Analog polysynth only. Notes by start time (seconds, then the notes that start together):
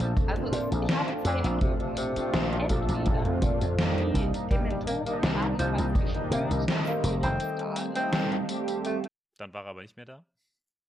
Already playing: A3 C4 D4 A4
0.35 A3 C4 D4 F4
0.88 A3 C4 D4 F4
1.61 A3 C4 D4 F4
2.16 A3 C4 D4 F4
2.69 A3 C4 D4 A4
3.25 A3 C4 D4 F4
3.78 G3 A#3 D4 D#4
4.50 G3 A#3 D4 D#4
5.05 G3 A#3 D4 D#4
5.58 G3 A#3 D4 D#4
6.13 G3 A#3 D4 D#4
6.67 G3 A3 C4 D#4
7.39 G3 A3 C4 D#4
7.95 G3 A3 C4 D#4
8.48 G3 A3 C4 G4
9.03 G3 A3 C4 D#4